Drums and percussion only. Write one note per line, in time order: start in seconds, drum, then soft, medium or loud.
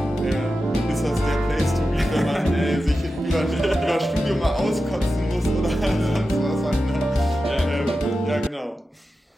0.17 ride soft
0.31 kick soft
0.31 ride medium
0.74 kick soft
0.74 snare medium
0.74 hi-hat pedal medium
0.74 ride medium
1.16 kick soft
1.16 ride medium
1.59 kick soft
1.59 snare medium
1.59 hi-hat pedal medium
1.59 ride medium
2.02 kick soft
2.02 ride medium
2.45 hi-hat pedal medium
2.45 mid tom medium
2.59 mid tom medium
2.74 mid tom medium
2.88 kick medium
2.88 crash medium
3.30 kick soft
3.30 hi-hat pedal medium
3.30 ride medium
3.59 ride soft
3.73 kick soft
3.73 ride medium
4.16 kick soft
4.16 snare soft
4.16 hi-hat pedal medium
4.16 ride medium
4.44 kick medium
4.44 ride soft
4.58 kick soft
4.58 ride medium
5.01 kick soft
5.01 hi-hat pedal medium
5.01 ride medium
5.30 ride soft
5.44 kick soft
5.44 ride medium
5.86 kick soft
5.86 hi-hat pedal medium
5.86 ride medium
6.15 ride soft
6.30 kick soft
6.30 ride medium
6.72 kick soft
6.72 hi-hat pedal medium
6.72 ride medium
7.01 ride soft
7.15 kick soft
7.15 ride medium
7.29 snare soft
7.44 snare soft
7.58 kick soft
7.58 hi-hat pedal medium
7.58 ride medium
7.87 snare medium
7.87 ride soft
8.01 kick soft
8.01 ride medium
8.43 kick soft
8.43 hi-hat pedal medium
8.43 ride medium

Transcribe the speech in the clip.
äh, ist das der Place to be, wenn man äh, sich über, über Studium mal auskotzen muss oder ja. sonst was halt. Ne? Ja, cool. Ähm, ja, genau.